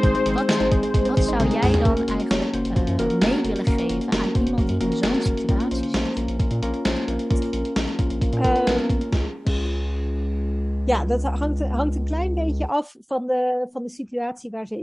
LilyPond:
<<
  \new Staff \with { instrumentName = "Analog polysynth" } { \time 4/4 \key des \major \tempo 4 = 132 c''2. r4 | r1 | r1 | r1 |
r1 | r1 | r1 | }
  \new Staff \with { instrumentName = "Synth keys" } { \time 4/4 \key des \major << { r2. bes''4 | r1 | r1 | r1 |
r1 | r1 | r1 | } \\ { <aes c' ees' aes'>8 <aes c' ees' aes'>8 <aes c' ees' aes'>8 <aes c' ees' aes'>8 <aes c' ees' aes'>8 <aes c' ees' aes'>8 <aes c' ees' aes'>8 <aes c' ees' aes'>8 | <bes des' ges' bes'>8 <bes des' ges' bes'>8 <bes des' ges' des''>8 <bes des' ges' c''>8 <bes des' ges' c''>8 <bes des' ges' bes'>8 <bes des' ges' bes'>8 <bes des' ges' bes'>8 | <bes des' ges' bes'>8 <bes des' ges' bes'>8 <bes des' ges' bes'>8 <bes des' ges' c''>8 <bes des' ges' bes'>8 <bes des' ges' bes'>8 <bes des' ges' bes'>8 <bes des' ges' bes'>8 | <bes des' f' bes'>8 <bes des' f' c''>8 <bes des' f' c''>8 <bes des' f' bes'>8 <bes des' f' bes'>8 <bes des' f' bes'>8 <bes des' f' c''>8 <bes des' f' bes'>8 |
<bes des' f' bes'>8 <bes des' f' bes'>8 <bes des' f' bes'>8 <bes des' f' bes'>8 <bes des' f' bes'>8 <bes des' f' bes'>8 <bes des' f' bes'>8 <bes des' f' bes'>8 | <aes des' f' aes'>16 r8 <aes des' f' aes'>2.~ <aes des' f' aes'>16~ | <aes des' f' aes'>1 | } >> }
  \new Staff \with { instrumentName = "Synth arpeggio sound" } { \clef bass \time 4/4 \key des \major ees16 aes16 ees16 c'16 ees16 ees'16 ees16 aes16 ees16 c'16 ees16 ees'16 ees16 aes16 ees16 c'16 | r1 | r1 | r1 |
r1 | r1 | r1 | }
  \new Staff \with { instrumentName = "Analog synth bass" } { \clef bass \time 4/4 \key des \major aes,,16 r16 aes,,16 r8 aes,,16 aes,,16 r16 aes,,16 r16 aes,,16 aes,,16 bes,,16 r16 c,16 r16 | ges,,16 r16 ges,,16 r16 ges,,16 r16 ges,,16 ges,,16 ges,,16 ges,16 ges,,16 r16 ges,,16 r16 ges,,16 r16 | ges,,16 r16 ges,,16 r16 ges,,16 r16 ges,,16 ges,,16 ges,,16 ges,16 ges,,16 r16 ges,,16 r16 ges,,16 r16 | bes,,16 r16 bes,,16 r16 bes,,16 r16 bes,,16 bes,,16 bes,,16 bes,16 bes,,16 r16 bes,,16 r16 bes,,16 r16 |
bes,,16 r16 bes,,16 r16 bes,,16 r16 bes,,16 bes,,16 bes,,16 bes,16 bes,,16 r16 bes,,16 r16 bes,,16 r16 | des,16 r8 des,2.~ des,16~ | des,1 | }
  \new DrumStaff \with { instrumentName = "Drums" } \drummode { \time 4/4 <hh bd>16 hh16 hh16 hh16 <hh sn>16 hh16 <hh bd>16 hh16 <hh bd>16 hh16 <hh bd>16 hh16 <hh tommh>16 hh16 <hho toml>16 <hh tomfh>16 | <hh bd>16 hh16 hh16 hh16 <hh sn>16 hh16 hh16 hh16 <hh bd>16 hh16 hh16 hh16 <hh sn>16 hh16 hh16 hh16 | <hh bd>16 hh16 hh16 hh16 <hh sn>16 hh16 <hh bd>16 hh16 <hh bd>16 hh16 hh16 hh16 <hh sn>16 hh16 <hh bd>16 hh16 | <hh bd>16 hh16 hh16 hh16 <hh sn>16 hh16 hh16 hh16 <hh bd>16 hh16 hh16 hh16 <hh sn>16 hh16 hh16 hh16 |
<hh bd>16 hh16 hh16 hh16 <hh sn>16 hh16 <hh bd>16 hh16 <hh bd>16 hh16 <hh bd>16 hh16 <hh sn>16 hh16 <hh bd>16 hh16 | <bd sn>8. <cymc bd>16 r4 r4 r4 | r4 r4 r4 r4 | }
>>